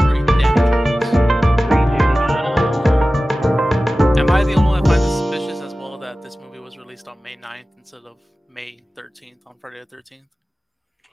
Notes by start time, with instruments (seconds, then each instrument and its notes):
Already playing: grand piano D3 D4 F#4 C5
0.00 clean electric guitar A4, kick, high conga, shaker
0.28 sub bass A1, clean electric guitar D5, cross-stick, high conga, low conga, shaker
0.44 clean electric guitar A4, shaker
0.56 grand piano A#3 F4 A4 D5, kick, cross-stick, shaker
0.73 clean electric guitar A#4
0.85 clean electric guitar D5, high conga, shaker
1.01 cross-stick, shaker
1.13 grand piano A#3 F4 A4 D5, kick, low conga, shaker
1.30 clean electric guitar C5
1.43 clean electric guitar D5, kick, cross-stick, low conga, shaker
1.58 cross-stick, shaker
1.70 grand piano D#3 D4 F4 G4, clean electric guitar A#4, kick, low conga, shaker
1.87 high conga
1.99 clean electric guitar C5, kick, cross-stick, shaker
2.15 clean electric guitar D5, shaker
2.28 clean electric guitar A#4, grand piano A#4 D#5, high conga, shaker
2.44 grand piano G4 C5
2.57 grand piano F4 A#4, clean electric guitar D5, cross-stick, high conga, low conga, shaker
2.73 grand piano D4 G4, shaker
2.84 grand piano C3 C4 D#4 A#4, kick, cross-stick, shaker
3.01 clean electric guitar A#4
3.14 clean electric guitar D5, high conga, shaker
3.30 cross-stick, shaker
3.41 grand piano C3 C4 D#4 A#4, low conga, shaker
3.58 clean electric guitar C5
3.71 clean electric guitar D5, cross-stick, low conga, shaker
3.87 cross-stick, shaker
3.98 grand piano D3 D4 F#4 C5, clean electric guitar A4, kick, low conga, shaker
4.15 high conga
4.28 clean electric guitar C5, kick, cross-stick, shaker
4.44 shaker
4.57 clean electric guitar A4, kick, high tom, high conga, shaker
4.80 grand piano G3 D4
4.85 grand piano F4, clean electric guitar A#4, kick, crash, high conga
4.90 grand piano A#4